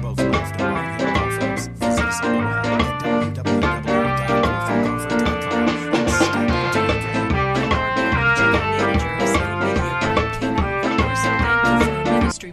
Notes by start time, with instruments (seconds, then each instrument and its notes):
Already playing: fingered electric bass C2
0.17 hollow-body jazz guitar G3 C4 E4, upright piano C4 E4 G4 C5, closed hi-hat
0.33 fingered electric bass G1, horn section E3 E4, kick, cross-stick
0.58 horn section F3 F4, hollow-body jazz guitar G3 C4 E4, upright piano C4 E4 G4 C5, closed hi-hat
0.74 fingered electric bass E2, horn section E3 E4
0.98 horn section E3 E4, hollow-body jazz guitar G3 C4 E4, upright piano C4 E4 G4 C5, closed hi-hat
1.07 cross-stick
1.15 fingered electric bass A1, horn section G3 G4, kick, cross-stick
1.40 hollow-body jazz guitar G3 C4 E4, upright piano C4 E4 G4 C5, closed hi-hat
1.57 fingered electric bass A#1
1.81 hollow-body jazz guitar F3 A#3 D4, upright piano A#3 D4 F4 A#4, closed hi-hat
1.97 fingered electric bass F2, horn section A#3 A#4, kick, cross-stick
2.22 hollow-body jazz guitar F3 A#3 D4, upright piano A#3 D4 F4 A#4, horn section C4 C5, closed hi-hat
2.38 fingered electric bass A1, horn section A#3 A#4
2.63 hollow-body jazz guitar F3 A#3 D4, upright piano A#3 D4 F4 A#4, horn section A#3 A#4, closed hi-hat
2.72 horn section E4 E5, cross-stick
2.79 fingered electric bass F1, horn section D4 D5, kick, cross-stick
3.04 hollow-body jazz guitar F3 A#3 D4, upright piano A#3 D4 F4 A#4, open hi-hat
3.21 fingered electric bass G1, hi-hat pedal
3.45 hollow-body jazz guitar G3 A#3 D4, upright piano A#3 D4 G4 A#4, closed hi-hat
3.62 fingered electric bass D2, horn section F3 F4, kick, cross-stick
3.85 hollow-body jazz guitar G3 A#3 D4, horn section G3 G4, upright piano A#3 D4 G4 A#4, closed hi-hat
4.03 fingered electric bass C2
4.27 hollow-body jazz guitar G3 A#3 D4, upright piano A#3 D4 G4 A#4, closed hi-hat
4.36 cross-stick
4.43 fingered electric bass A1, horn section F3 F4, kick, cross-stick
4.67 horn section E3 E4, hollow-body jazz guitar G3 A#3 D4, upright piano A#3 D4 G4 A#4, open hi-hat
4.83 fingered electric bass A#1, horn section D3 D4, hi-hat pedal
5.09 hollow-body jazz guitar F3 A#3 D4, upright piano A#3 D4 F4 A#4, closed hi-hat
5.26 fingered electric bass F2, kick, cross-stick
5.50 hollow-body jazz guitar F3 A#3 D4, upright piano A#3 D4 F4 A#4, closed hi-hat
5.66 fingered electric bass E2, snare
5.91 hollow-body jazz guitar F3 A#3 D4, upright piano A#3 D4 F4 A#4, snare
6.06 fingered electric bass G1, horn section F3 F4, kick, snare
6.20 snare
6.32 hollow-body jazz guitar F3 A#3 D4, horn section G3 G4, upright piano A#3 D4 F4 A#4
6.48 fingered electric bass F1, horn section F3 F4, kick, crash
6.72 fingered electric bass G1, hollow-body jazz guitar A3 C4 E4, horn section A3 A4, upright piano C4 E4 F4 A4, closed hi-hat
6.89 fingered electric bass A1, kick, cross-stick
7.14 hollow-body jazz guitar A3 C4 E4, upright piano C4 E4 F4 A4, closed hi-hat
7.30 fingered electric bass C2, horn section G3 G4, kick
7.55 hollow-body jazz guitar A3 C4 E4, horn section A3 A4, upright piano C4 E4 F4 A4, closed hi-hat
7.63 cross-stick
7.71 fingered electric bass A#1, horn section C4 C5, upright piano F4 A4, kick, cross-stick
7.95 hollow-body jazz guitar A3 C4 E4, upright piano C4 E4 F4 A4, closed hi-hat
8.12 fingered electric bass C2, horn section A#3 A#4, kick
8.36 fingered electric bass A1, hollow-body jazz guitar G3 A#3 E4, upright piano C4 E4 G4 A#4, closed hi-hat
8.53 fingered electric bass G1, horn section A3 A4, kick, cross-stick
8.77 hollow-body jazz guitar G3 A#3 E4, horn section G3 G4, upright piano C4 E4 G4 A#4, closed hi-hat
8.94 fingered electric bass A#1, horn section E3 E4, kick
9.18 hollow-body jazz guitar G3 A#3 E4, upright piano C4 E4 G4 A#4, closed hi-hat
9.34 fingered electric bass G1, horn section F3 F4, kick, cross-stick
9.60 hollow-body jazz guitar G3 A#3 E4, horn section G3 G4, upright piano C4 E4 G4 A#4, open hi-hat
9.75 fingered electric bass F1, kick, hi-hat pedal
9.80 horn section F3 F4
10.01 fingered electric bass G1, hollow-body jazz guitar A3 C4 E4, horn section A3 A4, upright piano C4 E4 F4 A4, closed hi-hat
10.16 fingered electric bass A1, kick, cross-stick
10.41 hollow-body jazz guitar A3 C4 E4, upright piano C4 E4 F4 A4, closed hi-hat
10.55 fingered electric bass C2, horn section A3 A4, kick
10.61 horn section G3 G4
10.83 hollow-body jazz guitar A3 C4 E4, horn section A3 A4, upright piano C4 E4 F4 A4, closed hi-hat
10.91 cross-stick
10.98 fingered electric bass A1, horn section C4 C5, upright piano F4 A4, kick, cross-stick
11.23 hollow-body jazz guitar A3 C4 E4, upright piano C4 E4 F4 A4, closed hi-hat
11.39 fingered electric bass A#1, horn section A#3 A#4, kick
11.63 fingered electric bass C2, hollow-body jazz guitar A3 D4 F4, upright piano A#3 D4 F4 A4, closed hi-hat
11.80 fingered electric bass D2, horn section A3 A4, kick, cross-stick
12.05 hollow-body jazz guitar A3 D4 F4, upright piano A#3 D4 F4 A4, closed hi-hat
12.09 horn section G3 G4
12.21 fingered electric bass F2, horn section F3 F4, kick